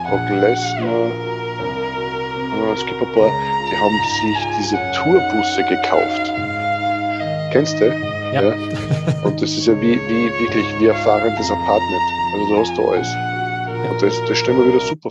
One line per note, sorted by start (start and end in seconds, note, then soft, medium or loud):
0.07 1.55 A#1 soft
0.07 0.86 F#5 medium
0.47 1.07 F#4 soft
0.84 1.44 A#2 soft
0.84 3.18 A#4 medium
1.23 1.59 F#4 soft
1.59 3.16 C2 soft
1.98 2.60 F#4 soft
2.36 3.03 C3 soft
2.78 3.20 F#4 soft
3.19 4.70 C#2 soft
3.19 4.37 A#5 medium
3.60 4.21 F4 soft
3.99 4.59 G#2 soft
4.35 4.75 F4 soft
4.35 4.75 G#5 medium
4.74 6.32 F#2 soft
4.74 5.95 F#5 medium
5.15 5.79 D#4 soft
5.55 6.19 F#3 soft
5.94 6.36 D#4 soft
5.94 6.34 F5 medium
6.35 7.98 G#2 soft
6.35 7.21 F5 medium
6.78 7.44 D#4 soft
7.19 7.86 D#3 soft
7.19 9.24 D#5 soft
7.62 8.02 D#4 soft
8.02 9.62 G#2 soft
8.42 9.07 D#4 soft
8.83 9.50 D#3 soft
9.25 9.66 D#4 soft
9.65 11.33 C#2 soft
9.65 10.94 C#5 medium
10.06 10.73 F4 soft
10.47 11.19 G#2 soft
10.91 11.37 F4 soft
10.91 11.38 F5 soft
11.37 12.92 F2 soft
11.37 12.59 A#5 medium
11.78 12.42 F4 soft
12.18 12.80 F3 soft
12.57 12.96 F4 soft
12.57 12.97 G#5 soft
12.95 14.42 A#1 soft
12.95 13.70 F#5 medium
13.33 13.93 F#4 soft
13.71 14.31 A#2 soft
13.71 14.95 A#4 medium
14.09 14.46 F#4 soft
14.46 14.95 C2 soft
14.82 14.95 F#4 soft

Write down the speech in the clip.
Brock Lesnar, äh, es gibt ein paar, die haben sich diese Tourbusse gekauft. Kennst du? Ja. ja. Und das ist ja wie, wie wirklich wie ein fahrendes Apartment. Also da hast du alles. Ja. Und das, das stellen wir wieder super